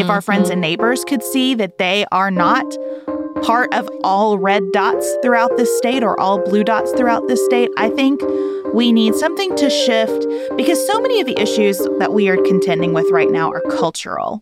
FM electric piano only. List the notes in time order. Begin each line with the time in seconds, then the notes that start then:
0.36 F4 G#4 C5
0.79 F4 G#4 C5
2.36 D4 D#4 C5
3.08 D4 D#4 C5
3.36 D4 D#4 C5
4.93 F4 G#4 C5
5.51 F4 G#4 C5
5.93 F4 G#4 C5
6.36 F4 G#4 C5
6.79 F4 G#4 C5
6.94 D4 D#4 C5
7.79 D4 D#4 C5
8.22 D4 D#4 C5
8.65 D4 D#4 C5
9.08 D4 D#4 C5
9.50 D4 G4 A#4
10.08 D4 G4 A#4
10.50 D4 G4 C5
10.93 D4 G4 A#4
11.36 D4 G4 A#4
11.79 D4 D#4 C5
12.36 D4 D#4 C5
12.79 D4 D#4 C5
13.22 D4 D#4 C5
13.65 D4 D#4 C5